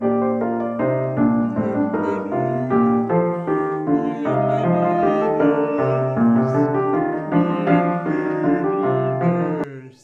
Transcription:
Already playing: A#2
0.01 G4 D5
0.21 C5
0.41 F4 A#4
0.60 D5
0.79 C3 D#4 C5
1.17 A#2 D4
1.56 A2 C4
1.74 D4
1.94 G2 D#4 A#4
2.32 C3 F4
2.70 A#2 G4
3.09 F3 A4 C5
3.47 D#3 G4
3.87 D3 F4
4.25 C3 D#4 D#5
4.33 F5
4.41 D#5
4.49 F5
4.58 D#5
4.63 F3 F5
4.74 D#5
4.82 F4 F5
4.91 D#5
4.98 F5
5.03 D#3 G4 D#5
5.21 A4
5.40 D3 A#4 D5
5.78 C3
6.16 A#2
6.36 C3
6.54 D3 A4
6.74 G4
6.93 D#3 F4
7.13 D#4
7.32 F3 D4
7.50 C4
7.67 F3 D4 F5
8.06 D#3
8.25 D#4
8.43 D3 F4
8.64 G4
8.83 C3 F4
9.21 F3
9.40 D#4
9.59 D#3 D4

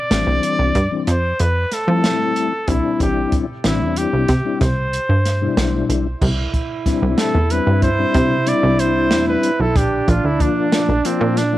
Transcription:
Already playing: D5
0.10 A1 E3 G3 C4 D4, snare, closed hi-hat
0.27 C2
0.43 closed hi-hat
0.59 C2
0.75 G2, kick, closed hi-hat
0.91 E3 G3 C4 D4
1.07 F2 C5, closed hi-hat
1.39 F2 B4, closed hi-hat
1.72 A4, snare, closed hi-hat
1.87 F3 G3 A3 C4 E4
2.04 snare, closed hi-hat
2.36 closed hi-hat
2.67 C2 G3 C4 D4 E4, kick, closed hi-hat
3.00 A1 G4, kick, closed hi-hat
3.32 kick, closed hi-hat
3.64 A1 G3 C4 D4 E4, snare, closed hi-hat
3.81 E2
3.96 G4, closed hi-hat
4.13 C2
4.28 C3, kick, snare, closed hi-hat
4.45 G3 C4 D4 E4
4.61 C2 C5, kick, snare, closed hi-hat
4.93 closed hi-hat
5.09 G2
5.25 snare, closed hi-hat
5.42 B2 G3 D4 E4
5.57 B1, snare, closed hi-hat
5.89 B1, closed hi-hat
6.21 C2 E4, kick, crash
6.54 kick, closed hi-hat
6.86 G3 C4 D4 E4, kick, snare, closed hi-hat
7.02 C2
7.18 A4, snare, closed hi-hat
7.35 E2
7.50 G3 C4 D4 E4 B4, closed hi-hat
7.67 G2
7.82 C5, kick, closed hi-hat
7.99 G3 C4 D4 E4
8.14 C3, kick, closed hi-hat
8.46 G3 C4 D4 E4 D5, closed hi-hat
8.63 C2
8.79 C5, closed hi-hat
9.11 E2, snare, closed hi-hat
9.28 B4
9.43 closed hi-hat
9.60 B1 A4
9.76 A#1 D4 G4, kick, closed hi-hat
10.08 A#1 F4, kick, closed hi-hat
10.24 D2 E4
10.39 F3 A#3 D4 F4, kick, closed hi-hat
10.72 snare, closed hi-hat
10.89 A#1
11.05 F3 A#3 C4 D4 F4, closed hi-hat
11.21 A#2
11.37 D4, snare, closed hi-hat
11.53 F3 A#3 D4 F4

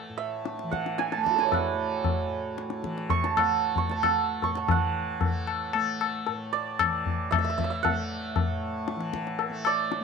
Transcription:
Already playing: E3 A3 F#5 G#5
0.09 A2
0.18 E5
0.46 tabla te
0.59 E3, tabla te
0.71 F#5, tabla ke
0.86 tabla te
0.98 G#5, tabla te
1.12 A5, tabla te
1.18 A3
1.24 D4 E4, tabla ke
1.30 F#4
1.34 G#4 A4
1.39 B4 G#5, tabla te
1.43 C#5 D5
1.48 E5, tabla tin, tabla ge
1.53 F#5
1.74 A3
2.04 tabla tin, tabla ge
2.28 A2
2.58 tabla te
2.70 tabla te
2.82 E3, tabla ke
2.98 tabla te
3.10 C#6, tabla tin, tabla ge
3.24 A5, tabla te
3.37 A3 F#5, tabla na, tabla ge
3.76 C#6, tabla tin, tabla ge
3.89 A3 A5, tabla te
4.03 F#5, tabla na, tabla ge
4.42 A2 C#6, tabla tin, tabla ge
4.55 A5, tabla te
4.67 E3 F#5, tabla tin, tabla ge
5.21 A3, tabla tin, tabla ge
5.47 tabla na
5.73 A3, tabla na
6.01 tabla na
6.27 A2, tabla tin
6.53 D5
6.79 E3, tabla na, tabla ge
7.06 tabla ge
7.31 E5, tabla na, tabla ge
7.35 A3 E5
7.44 E5
7.50 E5
7.58 E5, tabla ge
7.64 E5
7.70 E5
7.83 F#5, tabla tin, tabla ge
7.89 A3
8.36 tabla tin, tabla ge
8.45 A2
8.88 tabla te
8.96 E3
9.01 tabla te
9.13 tabla ke
9.27 tabla te
9.39 tabla tin
9.49 A3
9.65 D5, tabla na
9.92 tabla te

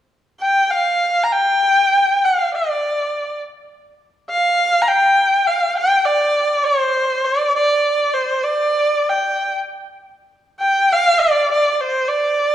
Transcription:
0.40 G5
0.71 F5
1.24 A#5
1.33 G5
2.25 F5
2.55 D5
4.30 F5
4.82 A#5
4.88 G5
5.47 F5
5.77 G5
6.05 D5
6.65 C5
7.25 D5
7.55 D5
8.13 C5
8.44 D5
9.09 G5
10.60 G5
10.92 F5
11.20 D5
11.52 D5
11.72 D5
11.81 C5
12.08 D5

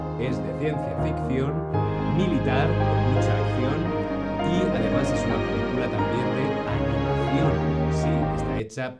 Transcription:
Already playing: D#2 D#3 C4 F4 G#4 C5 F5
0.22 G#3 C4 G#4 C5 D#5
0.28 D#4
0.49 C5
0.65 F5
0.73 D#5 G#5
0.83 C#5
0.91 D#5
0.98 D#2 D#3 D#4 F4 G4 A#4 F5
1.23 A#3
1.48 D#4 G4
1.71 G#1 G#2 D#3 C4 G#4 C5 G#5
1.99 C4
2.09 F3
2.19 D#4
2.43 D#3 D#4 G#4 C5
2.70 C5
2.80 D#3 G4 D#5 G5
2.93 D#5
3.16 F3 F4 C5 F5
3.40 G#4
3.53 D#3
3.62 D#4
3.86 G1 G2 D#3 D#4 A#4 D#5
4.09 C#4
4.32 D#4
4.39 F4 F5
4.53 A#3 D#4 A#4 C5 D#5
4.58 A#4
4.74 C4 C5
4.81 C#5
4.92 C#4 C#5
5.05 D#5
5.29 F3 G4 C#5 G5
5.33 A#4
5.54 A#4
5.77 D#4
5.99 G#1 G#2 D#3 C4 G#4 A#4 C5 D#5 A#5
6.22 C4
6.35 C#4 C#5
6.48 D#4 G#4
6.71 C#2 G#4 C#5
6.96 C#4
7.08 G#4 G#5
7.21 F4 G#4
7.27 F4 F5
7.44 D#2 D#4 G4 A#4 G5
7.68 C#4
7.92 D#4 D#5
8.03 F4 F5
8.20 G#1 G#2 D#3 C4 D#4 G4 C5 G5
8.48 C4

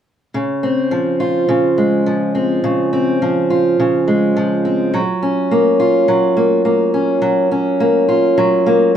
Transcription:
0.34 C#3
0.63 C4
0.91 F3
1.20 F4
1.49 C#3
1.78 G#3
2.06 F3
2.35 C4
2.64 C#3
2.93 C4
3.22 F3
3.50 F4
3.80 C#3
4.08 G#3
4.36 F3
4.65 C4
4.94 F#3
5.22 C#4
5.51 A#3
5.80 F4
6.08 F#3
6.37 A#3
6.65 A#3
6.94 C#4
7.22 F#3
7.51 C#4
7.80 A#3
8.09 F4
8.38 F#3
8.66 A#3

